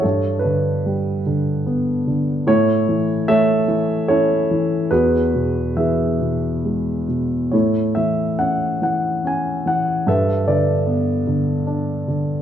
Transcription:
<<
  \new Staff \with { instrumentName = "Grand piano" } { \time 3/4 \key a \major \tempo 4 = 73 << { cis''8 b'4 r4. | cis''4 e''4 cis''4 | b'4 e''4. r8 | cis''8 e''8 fis''8 fis''8 gis''8 fis''8 |
e''8 d''4 r4. | } \\ { a'8 d'4. r4 | <e' a'>4 <a' cis''>4 <e' a'>4 | <fis' gis'>4 <gis' b'>4. r8 | <e' a'>4. r4. |
<a' b'>8 <a' b'>4. r4 | } >> }
  \new Staff \with { instrumentName = "Grand piano" } { \clef bass \time 3/4 \key a \major g,8 d8 g8 d8 b8 d8 | a,8 e8 a8 e8 cis'8 e8 | e,8 b,8 e8 b,8 gis8 b,8 | a,8 e8 cis'8 e8 cis'8 e8 |
g,8 d8 b8 d8 d'8 d8 | }
>>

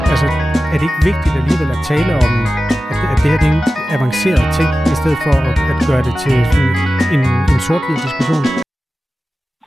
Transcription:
<<
  \new Staff \with { instrumentName = "Clean electric guitar" } { \time 9/8 \key dis \phrygian \tempo 4. = 83 dis''8 b'16 cis''8 ais'8 dis''8 cis''16 ais'8 cis''8 ais'16 fis'16 ais'8 | b'8 gis'16 b'16 dis''8 gis'8 ais'16 b'16 gis'16 b'16 fis''16 dis''8 r16 b'8 | dis''8 b'16 cis''8 ais'8 dis''8 cis''16 ais'8 cis''8 ais'16 fis'16 ais'8 | b'8 gis'16 b'16 dis''8 gis'8 ais'16 b'16 gis'16 b'16 fis''16 e''8 r16 cis''8 | }
  \new Staff \with { instrumentName = "Clean electric guitar" } { \time 9/8 \key dis \phrygian << { <fis cis' dis' fis'>8 dis'8 cis'8 fis'8 dis'4 cis'4 fis'8 | fis'8 dis'8 b8 fis'8 dis'4 b4 gis'8 | <fis cis' dis' fis'>8 dis'8 cis'8 fis'8 dis'4 cis'4 fis'8 | e'8 cis'8 b8 fis'8 cis'4 b4 e'8 | } \\ { dis2~ dis8 fis4 fis8 dis8 | gis,2~ gis,8 gis4 gis8 gis,8 | dis2~ dis8 fis4 fis8 dis8 | fis,2~ fis,8 fis4 fis8 fis,8 | } >> }
  \new Staff \with { instrumentName = "Picked electric bass" } { \clef bass \time 9/8 \key dis \phrygian dis,2 dis,8 dis,4. a,,8 | gis,,4. gis,,8 gis,,8 dis,8 r4. | dis,2 dis,8 dis,4. ais,,8 | fis,4. fis,8 fis,16 r2 r16 | }
  \new DrumStaff \with { instrumentName = "Drums" } \drummode { \time 9/8 <hh bd>8 hh8 <hh sn>8 hh8 <hh bd>8 <hh bd sn>8 <hh sn>8 hh8 hh8 | <hh bd>8 <hh sn>8 <hh sn>8 hh8 <hh bd sn>8 <hh bd>8 <hh sn>8 hh8 hh8 | <hh bd>8 hh8 <hh sn>8 hh8 <hh bd>8 <hh bd>8 <hh sn>8 hh8 hh8 | <hh bd>8 <hh sn>8 <hh sn>8 hh8 <hh bd sn>4 sn8 sn16 sn16 sn16 sn16 | }
>>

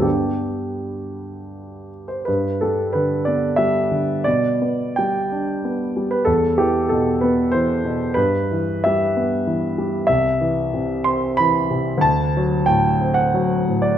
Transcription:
<<
  \new Staff \with { instrumentName = "Grand piano" } { \time 3/4 \key g \major \tempo 4 = 92 g'2~ g'8 r16 c''16 | b'8 a'8 b'8 d''8 e''4 | d''4 g''4~ g''16 r8 b'16 | a'8 g'8 a'8 b'8 c''4 |
b'4 e''4~ e''16 r8. | e''4. c'''8 b''4 | a''4 g''8. fis''8. r16 d''16 | }
  \new Staff \with { instrumentName = "Grand piano" } { \clef bass \time 3/4 \key g \major <g, g b d'>2. | g,8 g8 d8 b8 g8 d8 | b,8 b8 g8 d'8 b8 g8 | e,8 e8 b,8 b8 e8 b,8 |
g,8 e8 g8 b8 e8 g8 | c,8 e8 c8 c'8 e8 c8 | d,8 fis8 a,8 c'8 fis8 a,8 | }
>>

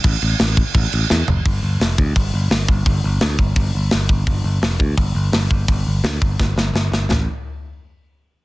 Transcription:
<<
  \new Staff \with { instrumentName = "Picked electric bass" } { \clef bass \time 4/4 \key g \mixolydian \tempo 4 = 170 a,,8 a,,8 a,,4 a,,8 a,,8 e,8 fis,,8 | g,,8 g,,8 f,,8 d,8 g,,8 g,,8 g,,8 g,,8 | g,,8 g,,8 d,8 g,,8 g,,8 g,,8 g,,8 g,,8 | r8 g,,8 f,,8 d,8 g,,8 g,,8 g,,8 g,,8 |
g,,8 g,,8 d,8 g,,8 g,,8 g,,8 g,,8 g,,8 | a,,8 r2. r8 | }
  \new DrumStaff \with { instrumentName = "Drums" } \drummode { \time 4/4 <cymc bd>8 cymc8 <cymc sn>8 <cymc bd>8 <cymc bd>8 cymc8 sn8 tomfh8 | <hho bd>4 <hho sn>8 bd8 <hho bd>4 <hho sn>8 bd8 | <hho bd>4 <hho sn>8 bd8 <hho bd>4 <hho sn>8 bd8 | <hho bd>4 <hho sn>8 bd8 <hho bd>4 <hho sn>8 bd8 |
<hho bd>4 <hho sn>8 bd8 <bd sn>8 sn8 sn8 sn8 | <sn tomfh>4 r4 r4 r4 | }
>>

